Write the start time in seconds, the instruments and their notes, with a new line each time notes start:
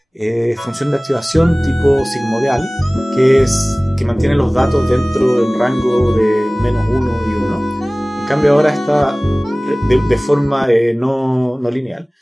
0.57 harmonica B4 C#5 E5
1.34 fingered electric bass E1, reed electric piano G#3 D#4 E4 F#4 B4
1.39 harmonica F#5
1.98 harmonica G#5, muted fingered electric bass stroke
2.57 harmonica F#5, muted fingered electric bass stroke
2.79 fingered electric bass F#1, harmonica E5
2.94 reed electric piano G#3 B3 E4 F#4 C#5
3.38 fingered electric bass G#1
3.77 fingered electric bass F#1
4.15 fingered electric bass E1, reed electric piano G#3 D#4 E4 F#4 B4
4.56 fingered electric bass E1, reed electric piano G#3 D#4 E4 F#4 B4, harmonica D#5
5.18 reed electric piano G#3 D#4 E4 F#4 C#5, muted fingered electric bass stroke
5.39 harmonica C#5
5.79 muted fingered electric bass stroke
5.98 fingered electric bass F#1, reed electric piano G#3 D#4 E4 F#4 B4
6.20 harmonica B4
6.59 fingered electric bass G#1
6.99 fingered electric bass E1, harmonica B4
7.38 fingered electric bass F#1, reed electric piano G#3 C#4 E4 F#4 B4
7.81 harmonica G#4
8.41 reed electric piano G#3 C#4 E4 F#4 B4, muted fingered electric bass stroke
8.61 harmonica F#4
9.02 harmonica C#5, muted fingered electric bass stroke
9.21 fingered electric bass F#1, reed electric piano G#3 C#4 E4 F#4 G#4
9.44 harmonica B4
9.82 fingered electric bass G#1
10.44 muted fingered electric bass stroke
10.61 reed electric piano F#3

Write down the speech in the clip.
eh, función de activación tipo sigmodial, que es que mantiene los datos dentro de un rango de menos 1 y 1, en cambio ahora está de, forma eh, no, no, lineal.